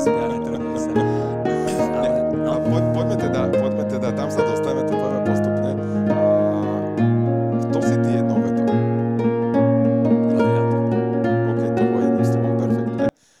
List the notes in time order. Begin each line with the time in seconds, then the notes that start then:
Already playing: D#3
0.06 D#2 A#4
0.60 D#3
0.80 D#4
0.95 A#2 G#4
1.22 D#4
1.45 D#3 F#4
1.66 D#4
1.79 D#2 D#4
2.33 D#3
2.52 D#3
2.65 A#2 D#4
2.94 D#3
3.19 F2 F4
3.36 F#2
3.53 G#2 C5
3.82 D#4
4.06 D#3
4.24 G#3
4.39 D#3 A#4
4.68 D#4
4.92 D#3 G#4
5.11 G#3
5.25 G#2 F4
5.77 D#3
5.95 G#3
6.06 D#4 F4
6.12 D#3
6.39 G#3
6.62 D#3 F#4
6.82 G#3
6.97 A#2 F4
7.26 C#4
7.52 A#3
7.70 C#4
7.82 A#2 F4
8.12 C#4
8.36 A#3
8.56 C#4
8.67 G#4
8.72 A#2
8.99 F4
9.19 A#4
9.24 A#3
9.42 F4
9.54 C#4
9.58 A#2
9.85 A#3
10.05 D#4
10.10 A#3
10.29 C#4
10.39 A#4
10.44 A#2
10.70 C#4
10.91 A#3 F#4
11.13 C#4
11.24 F4
11.29 A#2
11.56 C#4
11.77 F#4
11.81 A#3
12.01 C#4
12.18 A#2 C#4
12.44 C#4
12.70 A#3
12.87 A#3
12.98 C#4
13.03 A#2